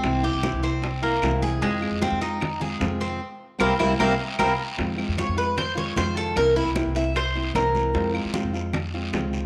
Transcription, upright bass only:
\new Staff \with { instrumentName = "Upright bass" } { \clef bass \time 4/4 \key f \minor \tempo 4 = 152 c,8. c,8 c,4.~ c,16 c,4 | f,8. f,8 f,4.~ f,16 f,4 | r4 c,8 c,8 c,8 r8 c,8 r8 | f,8. f,8 f,4.~ f,16 f,4 |
c,8. c,8 c,4.~ c,16 c,4 | f,8. f,8 f,4.~ f,16 des,4 | }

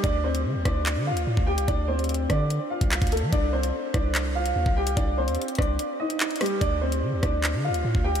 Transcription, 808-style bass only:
\new Staff \with { instrumentName = "808-style bass" } { \clef bass \time 4/4 \key d \phrygian \tempo 4 = 146 d,4 d16 d,16 d,8. d16. d,16. a,16 d,8 c,16 | d,4. d8. r8 c,8 d,8 f16 | c,4 r8 c,4. ees,16 c,8. | c,8. ees,16 r8 c,8 r2 |
d,4 d16 d,16 d,8. d16. d,16. a,16 d,8 c,16 | }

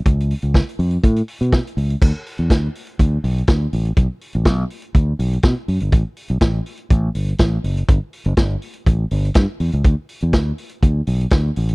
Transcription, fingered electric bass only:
\new Staff \with { instrumentName = "Fingered electric bass" } { \clef bass \time 4/4 \key a \mixolydian \tempo 4 = 122 cis,8. cis,8 r16 eis,8 a,8 r16 b,8 r16 cis,8 | \key g \lydian d,16 r8 e,16 d,8 r8 d,8 b,,8 d,8 a,,8 | b,,16 r8 a,,16 b,,8 r8 d,8 b,,8 b,16 r16 fis,16 g,,16 | a,,16 r8 b,,16 a,,8 r8 a,,8 g,,8 a,,8 fis,,8 |
g,,16 r8 fis,,16 g,,8 r8 a,,8 g,,8 g,16 r16 e,16 cis,16 | d,16 r8 e,16 d,8 r8 d,8 b,,8 d,8 a,,8 | }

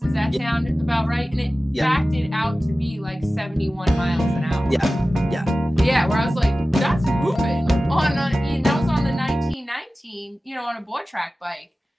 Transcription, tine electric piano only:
<<
  \new Staff \with { instrumentName = "Tine electric piano" } { \time 6/8 \key ees \dorian \tempo 4. = 63 r2. | r2. | r2. | r2 bes''8 f''8 |
r2. | }
  \new Staff \with { instrumentName = "Tine electric piano" } { \clef bass \time 6/8 \key ees \dorian <des f aes c'>2. | <des f aes ees'>2. | <des f ges bes>4 r8 <des f ges aes>4 r8 | <des f ges bes>4 r8 <des f ges aes>4 r8 |
<des f ges bes>4 r8 <des f ges bes>4 r8 | }
>>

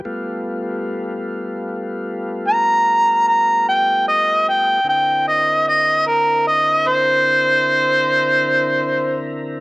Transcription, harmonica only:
\new Staff \with { instrumentName = "Harmonica" } { \time 12/8 \key c \mixolydian \tempo 4. = 50 r2. bes''4 bes''8 g''8 ees''8 g''8 | g''8 ees''8 ees''8 bes'8 ees''8 c''2. r8 | }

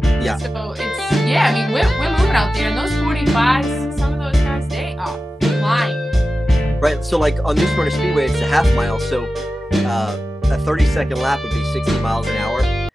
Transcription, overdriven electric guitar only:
\new Staff \with { instrumentName = "Overdriven electric guitar" } { \time 12/8 \key d \minor \tempo 4. = 56 r4 c''16 g'16 a'16 c''16 g'16 a'16 c''16 g'16 a'8 d'2 r8 | r4. c''2. c''8 a'8 bes'8~ | bes'4. r2 d''4. c''8 f'8 | }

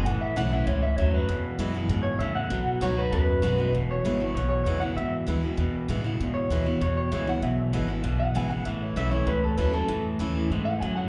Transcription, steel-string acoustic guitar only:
\new Staff \with { instrumentName = "Steel-string acoustic guitar" } { \time 4/4 \key e \major \tempo 4 = 195 << { r4 <e a cis' e'>8 <cis' e'>8 r2 | r4 <e gis b e'>8 <b e'>8 r2 | r4 <fis b dis' fis'>4 r4 <fis b dis' fis'>8 <dis' fis'>8 | r4 <e gis b e'>8 <b e'>8 r4 <e gis b e'>8 <b e'>8 |
r4 <e gis b e'>8 <b e'>8 r4 <e gis b e'>8 <b e'>8 | r4 <e gis b e'>8 <b e'>8 r4 <e gis b e'>8 <b e'>8 | r4 <e gis b e'>8 <b e'>8 r4 <e gis b e'>8 <b e'>8 | r4 <e a cis' e'>8 <cis' e'>8 r4 <e a cis' e'>8 <cis' e'>8 |
r4 <e a cis' e'>4 r2 | } \\ { a,2 gis,4 fis,4 | e,2 gis,4 a,4 | b,2 fis,2 | e,2 b,2 |
e,2 b,2 | e,2 b,2 | e,2 b,2 | a,2 e,2 |
a,2 gis,4 fis,4 | } >> }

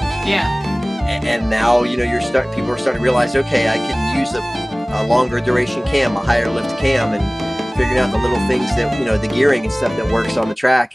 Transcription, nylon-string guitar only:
\new Staff \with { instrumentName = "Nylon-string guitar" } { \time 5/8 \key d \minor \tempo 4 = 156 r8 <g bes d' g'>8 r8 <g bes d' g'>8 <g bes d' g'>8 | r8 <f a d' f'>8 r8 <f a d' f'>8 <f a d' f'>8 | r8 <f a d' f'>8 r8 <f a d' f'>8 <f a d' f'>8 | r8 <f a d' f'>8 r8 <f a d' f'>8 <f a d' f'>8 |
r8 <f a d' f'>8 r8 <f a d' f'>8 <f a d' f'>8 | r8 <f a d' f'>8 r8 <f a d' f'>8 <f a d' f'>8 | r8 <e a cis' e'>8 r8 <e a cis' e'>8 <e a cis' e'>8 | r8 <e a cis' e'>8 r8 <e a cis' e'>8 <e a cis' e'>8 |
r8 <g bes d' g'>8 r8 <g bes d' g'>8 <g bes d' g'>8 | r8 <f a d' f'>8 r8 <f a d' f'>8 <f a d' f'>8 | \key a \minor r8 <e a c' e'>8 r8 <e a c' e'>8 <e a c' e'>8 | }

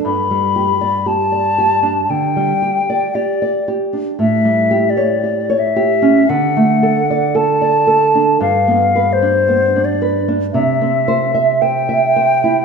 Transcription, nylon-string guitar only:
\new Staff \with { instrumentName = "Nylon-string guitar" } { \time 4/4 \key g \major \tempo 4 = 57 g,16 g16 g'16 d''16 g'16 d''16 g'16 d'16 d16 g16 g'16 d''16 g'16 d''16 g'16 d'16 | a,16 g16 g'16 cis''16 g'16 cis''16 g'16 cis'16 d16 a16 a'16 d''16 a'16 d''16 a'16 d'16 | g,16 b16 b'16 d'16 b16 d'16 b'16 d'16 c16 c'16 c''16 e''16 c''16 e''16 c''16 e'16 | }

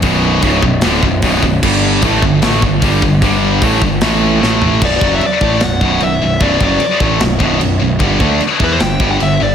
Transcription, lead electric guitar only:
\new Staff \with { instrumentName = "Lead electric guitar" } { \time 4/4 \key b \minor \tempo 4 = 151 r1 | r1 | r1 | d''8. e''16 d''4 fis''4 e''4 |
d''8 d''4 r2 r8 | r4. b'16 c''16 g''8. fis''16 e''8 d''8 | }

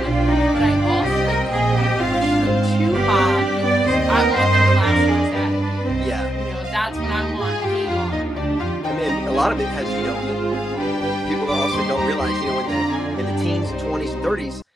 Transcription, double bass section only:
\new Staff \with { instrumentName = "Double bass section" } { \clef bass \time 2/4 \key c \minor \tempo 4 = 124 b,,4 g,,4 | c,4 bes,,4 | aes,,4 aes,4 | g,,4 g,4 |
ees,4 g,4 | f,4 g,4 | c,4. r8 | ees,4 aes,8 g,8 |
f,8 ees,8 d,8 f,8 | c,2 | aes,,2 | g,,8 g,,8 g,,8 g,,8 |
ees,8 ees,8 ees,8 ees,8 | f,4 g,4 | c,4. r8 | }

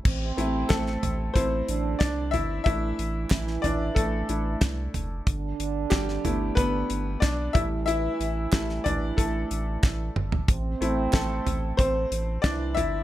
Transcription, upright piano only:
\new Staff \with { instrumentName = "Upright piano" } { \time 4/4 \key a \dorian \tempo 4 = 92 << { r4 <a a'>4 c''4 <d' d''>8 <e' e''>8 | e''4. <d' d''>8 <a a'>4. r8 | r4 <g g'>4 <b b'>4 <d' d''>8 e''8 | <e' e''>4. <d' d''>8 <a a'>4. r8 |
r4 <a a'>4 <c' c''>4 <d' d''>8 <e' e''>8 | } \\ { r8 <a c' e'>8 r4 <a c' e'>8 r4. | <a d' e'>2~ <a d' e'>8 <a d' e'>8 r4 | r4. <a b e'>4. r8 <g a e'>8~ | <g a e'>4 <g a e'>8 r2 r8 |
r8 <a c' e'>4. r2 | } >> }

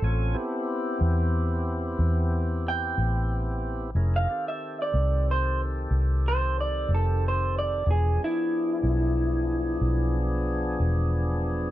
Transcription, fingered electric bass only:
\new Staff \with { instrumentName = "Fingered electric bass" } { \clef bass \time 12/8 \key a \minor \tempo 4. = 61 a,,8 r4 e,4. e,4. a,,4. | f,,8 r4 c,4. c,4. f,,4. | e,,8 r4 b,,4. b,,4. e,,4. | }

